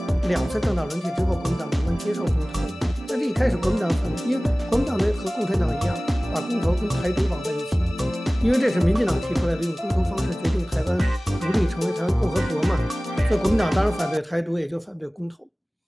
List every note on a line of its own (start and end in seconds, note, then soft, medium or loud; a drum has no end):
0.00 0.33 F3 medium
0.00 0.33 A3 medium
0.00 0.33 C4 medium
0.00 0.33 E4 medium
0.00 0.33 G4 loud
0.00 2.26 D5 medium
0.00 2.28 D6 medium
0.08 0.18 F1 medium
0.08 0.17 D5 medium
0.08 kick loud
0.08 closed hi-hat soft
0.08 cabasa medium
0.08 shaker soft
0.22 0.31 D5 medium
0.22 snare soft
0.22 closed hi-hat soft
0.22 cabasa soft
0.35 0.45 C2 medium
0.35 0.46 F3 loud
0.35 0.46 A3 medium
0.35 0.46 C4 medium
0.35 0.46 E4 medium
0.35 0.46 G4 loud
0.35 open hi-hat loud
0.35 cabasa medium
0.35 high woodblock medium
0.35 shaker medium
0.50 0.61 C2 soft
0.50 0.58 C5 medium
0.50 closed hi-hat soft
0.50 cabasa soft
0.50 shaker soft
0.62 0.73 C2 medium
0.62 0.72 C5 medium
0.62 kick loud
0.62 snare loud
0.62 closed hi-hat soft
0.62 cabasa soft
0.62 shaker soft
0.77 0.86 F3 medium
0.77 0.86 A3 medium
0.77 0.86 C4 medium
0.77 0.86 E4 medium
0.77 0.87 G4 medium
0.77 closed hi-hat soft
0.77 cabasa soft
0.90 open hi-hat medium
0.90 cabasa medium
0.90 shaker medium
1.04 1.45 F5 medium
1.04 closed hi-hat soft
1.04 cabasa soft
1.04 shaker soft
1.18 1.36 F2 medium
1.18 kick loud
1.18 closed hi-hat soft
1.18 cabasa medium
1.18 shaker soft
1.31 1.69 F3 medium
1.31 1.69 A3 medium
1.31 1.69 C4 medium
1.31 1.69 E4 medium
1.31 1.69 A4 medium
1.31 closed hi-hat soft
1.31 cabasa soft
1.45 1.54 C2 medium
1.45 open hi-hat loud
1.45 cabasa medium
1.45 high woodblock medium
1.45 shaker medium
1.60 closed hi-hat soft
1.60 cabasa soft
1.60 shaker soft
1.72 2.10 F3 medium
1.72 2.10 A3 medium
1.72 2.11 E4 medium
1.72 2.11 G4 medium
1.72 kick loud
1.72 snare loud
1.72 closed hi-hat soft
1.72 cabasa soft
1.72 shaker soft
1.87 1.95 F1 medium
1.87 closed hi-hat soft
1.87 cabasa soft
2.00 open hi-hat medium
2.00 cabasa medium
2.00 shaker medium
2.14 2.51 F3 medium
2.14 2.51 A#3 medium
2.14 2.51 C4 medium
2.14 2.51 D4 medium
2.14 2.51 G4 loud
2.14 closed hi-hat soft
2.14 cabasa soft
2.14 shaker soft
2.27 2.36 A#1 medium
2.27 11.01 D5 medium
2.27 11.01 E6 medium
2.27 kick loud
2.27 closed hi-hat soft
2.27 cabasa medium
2.27 shaker soft
2.41 closed hi-hat soft
2.41 cabasa soft
2.54 2.64 G1 medium
2.54 2.64 F3 loud
2.54 2.64 A#3 loud
2.54 2.64 C4 medium
2.54 2.64 D4 medium
2.54 2.64 G4 loud
2.54 open hi-hat loud
2.54 cabasa medium
2.54 high woodblock medium
2.54 shaker medium
2.68 2.79 F2 soft
2.68 closed hi-hat soft
2.68 cabasa soft
2.68 shaker soft
2.81 2.91 F2 medium
2.81 kick loud
2.81 snare loud
2.81 closed hi-hat soft
2.81 cabasa soft
2.81 shaker soft
2.95 3.04 F3 medium
2.95 3.05 A#3 medium
2.95 3.05 C4 medium
2.95 3.05 D4 medium
2.95 3.05 G4 medium
2.95 closed hi-hat soft
2.95 cabasa soft
3.08 3.26 A4 medium
3.08 open hi-hat medium
3.08 cabasa loud
3.08 shaker medium
3.23 closed hi-hat soft
3.23 cabasa soft
3.23 shaker soft
3.36 3.54 A#2 medium
3.36 kick loud
3.36 closed hi-hat soft
3.36 cabasa soft
3.36 shaker soft
3.49 3.87 F3 medium
3.49 3.87 A#3 medium
3.49 3.87 C4 medium
3.49 3.87 D4 medium
3.49 3.88 A#4 medium
3.49 closed hi-hat soft
3.49 cabasa soft
3.63 3.73 G1 medium
3.63 3.80 C5 medium
3.63 open hi-hat loud
3.63 cabasa medium
3.63 high woodblock medium
3.63 shaker medium
3.77 closed hi-hat soft
3.77 cabasa soft
3.77 shaker soft
3.89 4.28 F3 medium
3.89 4.28 C4 medium
3.89 4.29 D4 medium
3.89 4.29 G4 medium
3.89 kick loud
3.89 snare loud
3.89 closed hi-hat soft
3.89 cabasa soft
3.89 shaker soft
4.05 4.13 A#1 medium
4.05 closed hi-hat soft
4.05 cabasa soft
4.17 open hi-hat medium
4.17 cabasa medium
4.17 shaker medium
4.31 4.69 F3 medium
4.31 4.69 A#3 medium
4.31 4.69 C4 medium
4.31 4.69 D4 medium
4.31 4.69 G4 medium
4.31 closed hi-hat soft
4.31 cabasa soft
4.31 shaker soft
4.45 4.54 A#1 medium
4.45 4.54 D5 medium
4.45 kick loud
4.45 closed hi-hat soft
4.45 cabasa medium
4.45 shaker soft
4.59 4.68 D5 medium
4.59 snare soft
4.59 closed hi-hat soft
4.59 cabasa soft
4.71 4.82 G1 medium
4.71 4.82 F3 loud
4.71 4.82 A#3 loud
4.71 4.82 C4 medium
4.71 4.82 D4 medium
4.71 4.82 G4 loud
4.71 4.89 C5 medium
4.71 open hi-hat medium
4.71 cabasa medium
4.71 high woodblock medium
4.71 shaker medium
4.87 4.97 F2 soft
4.87 closed hi-hat medium
4.87 cabasa soft
4.87 shaker soft
4.99 5.09 F2 medium
4.99 kick loud
4.99 snare loud
4.99 closed hi-hat soft
4.99 cabasa soft
4.99 shaker soft
5.13 5.22 F3 medium
5.13 5.22 A#3 medium
5.13 5.23 C4 medium
5.13 5.23 D4 medium
5.13 5.23 G4 loud
5.13 closed hi-hat soft
5.13 cabasa soft
5.26 5.44 F5 medium
5.26 open hi-hat medium
5.26 cabasa medium
5.26 shaker medium
5.41 closed hi-hat soft
5.41 cabasa soft
5.41 shaker soft
5.54 5.72 A#2 medium
5.54 kick loud
5.54 closed hi-hat soft
5.54 cabasa medium
5.54 shaker soft
5.67 6.05 F3 medium
5.67 6.05 A#3 medium
5.67 6.05 C4 medium
5.67 6.05 D4 medium
5.67 6.05 A#4 medium
5.67 6.23 F5 medium
5.67 closed hi-hat soft
5.67 cabasa soft
5.81 5.91 G1 medium
5.81 open hi-hat loud
5.81 cabasa medium
5.81 high woodblock medium
5.81 shaker medium
5.96 closed hi-hat soft
5.96 cabasa soft
5.96 shaker soft
6.08 6.46 F3 medium
6.08 6.47 A#3 medium
6.08 6.47 D4 medium
6.08 6.47 G4 loud
6.08 kick loud
6.08 snare loud
6.08 closed hi-hat soft
6.08 cabasa soft
6.08 shaker soft
6.23 6.31 A#1 medium
6.23 closed hi-hat soft
6.23 cabasa soft
6.36 open hi-hat medium
6.36 cabasa medium
6.36 shaker medium
6.50 6.87 F3 medium
6.50 6.87 A3 medium
6.50 6.87 C4 medium
6.50 6.87 E4 medium
6.50 6.88 G4 loud
6.50 closed hi-hat soft
6.50 cabasa soft
6.50 shaker soft
6.63 6.72 F1 medium
6.63 kick loud
6.63 closed hi-hat soft
6.63 cabasa soft
6.63 shaker soft
6.77 closed hi-hat soft
6.77 cabasa soft
6.90 7.00 C2 loud
6.90 7.00 F3 loud
6.90 7.00 A3 medium
6.90 7.00 C4 loud
6.90 7.00 E4 medium
6.90 7.00 G4 loud
6.90 open hi-hat loud
6.90 cabasa medium
6.90 high woodblock medium
6.90 shaker medium
7.05 7.15 C2 soft
7.05 closed hi-hat medium
7.05 cabasa soft
7.05 shaker soft
7.17 7.27 C2 medium
7.17 kick loud
7.17 snare loud
7.17 closed hi-hat medium
7.17 cabasa medium
7.17 shaker soft
7.32 7.41 F3 medium
7.32 7.41 A3 medium
7.32 7.41 C4 medium
7.32 7.41 E4 medium
7.32 7.41 G4 loud
7.32 closed hi-hat soft
7.32 cabasa soft
7.44 7.62 A4 loud
7.44 open hi-hat medium
7.44 cabasa medium
7.44 shaker medium
7.58 closed hi-hat medium
7.58 cabasa soft
7.58 shaker soft
7.71 7.90 F2 medium
7.71 kick loud
7.71 closed hi-hat medium
7.71 cabasa soft
7.71 shaker soft
7.86 8.23 F3 medium
7.86 8.24 A3 medium
7.86 8.24 C4 medium
7.86 8.24 E4 medium
7.86 8.24 A4 medium
7.86 closed hi-hat soft
7.86 cabasa soft
7.98 8.09 C2 medium
7.98 8.17 C5 medium
7.98 open hi-hat loud
7.98 cabasa medium
7.98 high woodblock medium
7.98 shaker medium
8.14 closed hi-hat medium
8.14 cabasa soft
8.14 shaker soft
8.26 8.65 A3 medium
8.26 8.65 G4 loud
8.26 kick loud
8.26 snare loud
8.26 closed hi-hat soft
8.26 cabasa soft
8.26 shaker soft
8.41 8.50 F1 medium
8.41 closed hi-hat soft
8.41 cabasa soft
8.54 open hi-hat medium
8.54 cabasa medium
8.54 shaker medium
8.68 9.05 F3 medium
8.68 9.05 A3 medium
8.68 9.05 C4 medium
8.68 9.06 E4 medium
8.68 9.06 G4 medium
8.68 closed hi-hat soft
8.68 cabasa soft
8.68 shaker soft
8.80 8.91 F1 medium
8.80 8.90 D5 medium
8.80 kick loud
8.80 closed hi-hat medium
8.80 cabasa medium
8.80 shaker soft
8.95 9.04 D5 medium
8.95 snare soft
8.95 closed hi-hat soft
8.95 cabasa soft
8.95 high woodblock medium
9.07 9.18 C2 loud
9.07 9.18 F3 loud
9.07 9.18 A3 loud
9.07 9.18 C4 medium
9.07 9.18 E4 medium
9.07 9.19 G4 loud
9.07 open hi-hat loud
9.07 cabasa loud
9.07 high woodblock medium
9.07 shaker medium
9.22 9.34 C2 soft
9.22 9.31 C5 medium
9.22 closed hi-hat medium
9.22 cabasa soft
9.22 shaker soft
9.36 9.45 C2 medium
9.36 9.45 C5 medium
9.36 kick loud
9.36 snare loud
9.36 closed hi-hat medium
9.36 cabasa medium
9.36 shaker soft
9.50 9.59 F3 medium
9.50 9.59 A3 medium
9.50 9.59 C4 medium
9.50 9.59 E4 medium
9.50 9.59 G4 medium
9.50 closed hi-hat soft
9.50 cabasa soft
9.63 open hi-hat medium
9.63 cabasa medium
9.63 shaker medium
9.77 10.18 F5 medium
9.77 closed hi-hat medium
9.77 cabasa soft
9.77 shaker soft
9.90 10.09 F2 medium
9.90 kick loud
9.90 closed hi-hat medium
9.90 cabasa soft
9.90 shaker soft
10.04 10.42 F3 medium
10.04 10.42 A3 medium
10.04 10.42 C4 medium
10.04 10.42 E4 medium
10.04 10.42 A4 medium
10.04 closed hi-hat soft
10.04 cabasa soft
10.18 10.27 C2 medium
10.18 open hi-hat loud
10.18 cabasa medium
10.18 high woodblock medium
10.18 shaker medium
10.32 closed hi-hat medium
10.32 cabasa soft
10.32 shaker soft
10.44 10.54 F3 medium
10.44 10.54 A3 medium
10.44 10.55 E4 medium
10.44 kick loud
10.44 snare loud
10.44 closed hi-hat medium
10.44 cabasa medium
10.44 shaker soft
10.59 closed hi-hat soft
10.59 cabasa soft
10.72 10.82 C2 loud
10.72 open hi-hat medium
10.72 cabasa medium
10.72 shaker medium
10.86 10.95 F2 medium
10.86 closed hi-hat medium
10.86 cabasa soft
10.86 shaker soft
10.99 11.09 A#1 medium
10.99 11.13 D4 loud
10.99 11.14 G4 loud
10.99 11.14 A#4 loud
10.99 11.14 C5 loud
10.99 14.17 G5 medium
10.99 14.17 D6 medium
10.99 kick loud
10.99 closed hi-hat medium
10.99 crash medium
10.99 cabasa soft
10.99 shaker soft
11.14 closed hi-hat soft
11.14 cabasa soft
11.26 11.36 G1 loud
11.26 11.36 F3 loud
11.26 11.36 A#3 loud
11.26 11.36 C4 medium
11.26 11.36 D4 medium
11.26 11.37 G4 loud
11.26 muted clean electric guitar stroke soft
11.26 open hi-hat loud
11.26 cabasa medium
11.26 high woodblock medium
11.26 shaker medium
11.40 11.52 F2 soft
11.40 11.68 D4 medium
11.40 11.68 G4 medium
11.40 11.69 A#4 medium
11.40 11.69 C5 loud
11.40 closed hi-hat medium
11.40 cabasa soft
11.40 shaker soft
11.54 11.63 F2 medium
11.54 kick loud
11.54 snare loud
11.54 closed hi-hat medium
11.54 cabasa soft
11.54 shaker soft
11.67 11.77 F3 medium
11.67 11.77 A#3 medium
11.67 11.77 C4 medium
11.67 11.77 D4 medium
11.67 11.77 G4 loud
11.67 closed hi-hat soft
11.67 cabasa soft
11.81 11.99 A4 medium
11.81 open hi-hat medium
11.81 cabasa medium
11.81 shaker medium
11.95 muted clean electric guitar stroke soft
11.95 closed hi-hat medium
11.95 cabasa soft
11.95 shaker soft
12.08 12.27 A#2 loud
12.08 kick loud
12.08 closed hi-hat medium
12.08 cabasa medium
12.08 shaker soft
12.22 12.60 F3 medium
12.22 12.60 A#3 medium
12.22 12.60 C4 medium
12.22 12.60 D4 medium
12.22 12.60 A#4 medium
12.22 muted clean electric guitar stroke loud
12.22 closed hi-hat soft
12.22 cabasa soft
12.35 12.45 G1 medium
12.35 12.50 D4 medium
12.35 12.50 G4 medium
12.35 12.50 A#4 medium
12.35 12.53 C5 medium
12.35 12.51 C5 loud
12.35 open hi-hat loud
12.35 cabasa medium
12.35 shaker medium
12.50 closed hi-hat medium
12.50 cabasa soft
12.50 shaker soft
12.62 13.01 C4 medium
12.62 12.90 D4 medium
12.62 12.90 G4 medium
12.62 13.02 G4 loud
12.62 12.91 A#4 medium
12.62 12.91 C5 loud
12.62 kick loud
12.62 snare loud
12.62 closed hi-hat medium
12.62 cabasa medium
12.62 shaker soft
12.77 12.86 A#1 medium
12.77 closed hi-hat soft
12.77 cabasa soft
12.90 open hi-hat medium
12.90 cabasa medium
12.90 high woodblock medium
12.90 shaker medium
13.04 13.42 F3 medium
13.04 13.42 A#3 medium
13.04 13.42 C4 medium
13.04 13.42 D4 medium
13.04 13.42 G4 loud
13.04 closed hi-hat medium
13.04 cabasa soft
13.04 shaker soft
13.17 13.27 A#1 medium
13.17 13.32 D4 loud
13.17 13.32 G4 loud
13.17 13.32 A#4 loud
13.17 13.27 D5 medium
13.17 13.32 D5 loud
13.17 kick loud
13.17 closed hi-hat soft
13.17 cabasa medium
13.17 shaker soft
13.31 13.40 D5 medium
13.31 snare soft
13.31 closed hi-hat soft
13.31 cabasa soft
13.44 13.54 G1 loud
13.44 13.55 F3 loud
13.44 13.55 A#3 loud
13.44 13.55 C4 loud
13.44 13.55 D4 loud
13.44 13.55 G4 loud
13.44 13.62 C5 medium
13.44 muted clean electric guitar stroke soft
13.44 kick medium
13.44 open hi-hat loud
13.44 cabasa medium
13.44 high woodblock medium
13.44 shaker medium
13.58 13.70 F2 soft
13.58 13.86 D4 loud
13.58 13.86 G4 medium
13.58 13.87 A#4 medium
13.58 13.87 C5 loud
13.58 closed hi-hat medium
13.58 cabasa soft
13.58 shaker soft
13.72 13.82 F2 medium
13.72 kick loud
13.72 snare loud
13.72 closed hi-hat medium
13.72 cabasa soft
13.72 shaker soft
13.86 13.95 F3 medium
13.86 13.95 A#3 medium
13.86 13.96 C4 medium
13.86 13.96 D4 medium
13.86 13.96 G4 loud
13.86 closed hi-hat soft
13.86 cabasa soft
13.99 14.16 F5 medium
13.99 open hi-hat medium
13.99 cabasa loud
13.99 shaker medium
14.13 muted clean electric guitar stroke soft
14.13 closed hi-hat soft
14.13 shaker soft